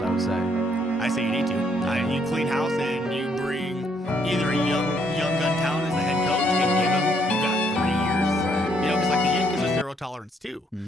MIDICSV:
0, 0, Header, 1, 5, 480
1, 0, Start_track
1, 0, Key_signature, 2, "minor"
1, 0, Tempo, 1005025
1, 14, Time_signature, 4, 2, 24, 8
1, 1934, Tempo, 927357
1, 3374, Tempo, 909091
1, 4949, End_track
2, 0, Start_track
2, 0, Title_t, "Violin"
2, 0, Program_c, 0, 40
2, 19, Note_on_c, 0, 73, 78
2, 1837, Note_off_c, 0, 73, 0
2, 1933, Note_on_c, 0, 74, 110
2, 2411, Note_on_c, 0, 76, 113
2, 2418, Note_off_c, 0, 74, 0
2, 2892, Note_off_c, 0, 76, 0
2, 2896, Note_on_c, 0, 78, 125
2, 3618, Note_on_c, 0, 81, 115
2, 3626, Note_off_c, 0, 78, 0
2, 3859, Note_on_c, 0, 79, 97
2, 3867, Note_off_c, 0, 81, 0
2, 4342, Note_on_c, 0, 78, 127
2, 4350, Note_off_c, 0, 79, 0
2, 4821, Note_on_c, 0, 76, 127
2, 4829, Note_off_c, 0, 78, 0
2, 4949, Note_off_c, 0, 76, 0
2, 4949, End_track
3, 0, Start_track
3, 0, Title_t, "Viola"
3, 0, Program_c, 1, 41
3, 0, Note_on_c, 1, 66, 84
3, 428, Note_off_c, 1, 66, 0
3, 497, Note_on_c, 1, 61, 85
3, 977, Note_on_c, 1, 70, 104
3, 984, Note_off_c, 1, 61, 0
3, 1460, Note_on_c, 1, 67, 97
3, 1467, Note_off_c, 1, 70, 0
3, 1710, Note_on_c, 1, 66, 77
3, 1717, Note_off_c, 1, 67, 0
3, 1940, Note_off_c, 1, 66, 0
3, 2898, Note_on_c, 1, 71, 98
3, 3141, Note_on_c, 1, 73, 102
3, 3148, Note_off_c, 1, 71, 0
3, 3369, Note_on_c, 1, 74, 94
3, 3377, Note_off_c, 1, 73, 0
3, 3621, Note_on_c, 1, 73, 96
3, 3628, Note_off_c, 1, 74, 0
3, 3862, Note_on_c, 1, 71, 85
3, 3870, Note_off_c, 1, 73, 0
3, 4099, Note_on_c, 1, 69, 101
3, 4107, Note_off_c, 1, 71, 0
3, 4808, Note_on_c, 1, 67, 88
3, 4816, Note_off_c, 1, 69, 0
3, 4949, Note_off_c, 1, 67, 0
3, 4949, End_track
4, 0, Start_track
4, 0, Title_t, "Grand piano"
4, 0, Program_c, 2, 0
4, 0, Control_c, 2, 64, 127
4, 23, Note_on_c, 2, 42, 84
4, 24, Control_c, 2, 64, 0
4, 117, Control_c, 2, 64, 127
4, 149, Note_on_c, 2, 66, 64
4, 267, Note_on_c, 2, 73, 64
4, 334, Note_off_c, 2, 66, 0
4, 379, Note_on_c, 2, 66, 55
4, 453, Note_off_c, 2, 73, 0
4, 499, Note_on_c, 2, 73, 67
4, 570, Note_off_c, 2, 66, 0
4, 618, Note_on_c, 2, 66, 64
4, 690, Note_off_c, 2, 73, 0
4, 745, Note_on_c, 2, 54, 61
4, 810, Note_off_c, 2, 66, 0
4, 865, Note_on_c, 2, 66, 62
4, 933, Note_off_c, 2, 54, 0
4, 962, Note_off_c, 2, 42, 0
4, 977, Note_on_c, 2, 49, 55
4, 1053, Note_off_c, 2, 66, 0
4, 1105, Note_on_c, 2, 66, 59
4, 1169, Note_off_c, 2, 49, 0
4, 1217, Note_on_c, 2, 73, 59
4, 1292, Note_off_c, 2, 66, 0
4, 1339, Note_on_c, 2, 66, 59
4, 1409, Note_off_c, 2, 73, 0
4, 1461, Note_on_c, 2, 73, 65
4, 1530, Note_off_c, 2, 66, 0
4, 1590, Note_on_c, 2, 66, 63
4, 1652, Note_off_c, 2, 73, 0
4, 1717, Note_on_c, 2, 54, 58
4, 1778, Note_off_c, 2, 66, 0
4, 1829, Note_on_c, 2, 66, 62
4, 1898, Note_off_c, 2, 54, 0
4, 1939, Note_off_c, 2, 66, 0
4, 1944, Control_c, 2, 64, 0
4, 1949, Note_on_c, 2, 35, 90
4, 2020, Control_c, 2, 64, 127
4, 2072, Note_on_c, 2, 54, 72
4, 2189, Note_on_c, 2, 62, 70
4, 2257, Note_off_c, 2, 54, 0
4, 2311, Note_on_c, 2, 71, 73
4, 2375, Note_off_c, 2, 62, 0
4, 2417, Note_on_c, 2, 66, 74
4, 2495, Note_off_c, 2, 71, 0
4, 2536, Note_on_c, 2, 74, 79
4, 2607, Note_off_c, 2, 66, 0
4, 2659, Note_on_c, 2, 83, 84
4, 2726, Note_off_c, 2, 74, 0
4, 2777, Note_on_c, 2, 66, 69
4, 2849, Note_off_c, 2, 83, 0
4, 2882, Note_off_c, 2, 35, 0
4, 2897, Note_on_c, 2, 42, 67
4, 2969, Note_off_c, 2, 66, 0
4, 3030, Note_on_c, 2, 54, 62
4, 3090, Note_off_c, 2, 42, 0
4, 3155, Note_on_c, 2, 62, 72
4, 3215, Note_off_c, 2, 54, 0
4, 3265, Note_on_c, 2, 71, 71
4, 3336, Note_off_c, 2, 62, 0
4, 3389, Note_on_c, 2, 66, 82
4, 3451, Note_off_c, 2, 71, 0
4, 3505, Note_on_c, 2, 74, 68
4, 3574, Note_off_c, 2, 66, 0
4, 3625, Note_on_c, 2, 83, 73
4, 3693, Note_off_c, 2, 74, 0
4, 3737, Note_on_c, 2, 66, 71
4, 3814, Note_off_c, 2, 83, 0
4, 3858, Note_off_c, 2, 66, 0
4, 3865, Note_on_c, 2, 40, 95
4, 3867, Control_c, 2, 64, 0
4, 3946, Control_c, 2, 64, 127
4, 3986, Note_on_c, 2, 55, 66
4, 4102, Note_on_c, 2, 62, 75
4, 4175, Note_off_c, 2, 55, 0
4, 4217, Note_on_c, 2, 71, 65
4, 4292, Note_off_c, 2, 62, 0
4, 4342, Note_on_c, 2, 67, 78
4, 4409, Note_off_c, 2, 71, 0
4, 4457, Note_on_c, 2, 74, 76
4, 4532, Note_off_c, 2, 67, 0
4, 4585, Note_on_c, 2, 83, 73
4, 4649, Note_off_c, 2, 74, 0
4, 4708, Note_on_c, 2, 67, 71
4, 4772, Note_off_c, 2, 83, 0
4, 4799, Note_off_c, 2, 40, 0
4, 4827, Note_on_c, 2, 47, 68
4, 4894, Note_off_c, 2, 67, 0
4, 4949, Note_off_c, 2, 47, 0
4, 4949, End_track
5, 0, Start_track
5, 0, Title_t, "Cello"
5, 0, Program_c, 3, 42
5, 24, Note_on_c, 3, 58, 100
5, 1685, Note_off_c, 3, 58, 0
5, 1931, Note_on_c, 3, 50, 102
5, 2408, Note_on_c, 3, 52, 102
5, 2416, Note_off_c, 3, 50, 0
5, 2902, Note_on_c, 3, 54, 108
5, 2910, Note_off_c, 3, 52, 0
5, 3620, Note_on_c, 3, 57, 93
5, 3628, Note_off_c, 3, 54, 0
5, 3864, Note_on_c, 3, 55, 88
5, 3872, Note_off_c, 3, 57, 0
5, 4331, Note_off_c, 3, 55, 0
5, 4334, Note_on_c, 3, 54, 100
5, 4812, Note_on_c, 3, 52, 115
5, 4820, Note_off_c, 3, 54, 0
5, 4949, Note_off_c, 3, 52, 0
5, 4949, End_track
0, 0, End_of_file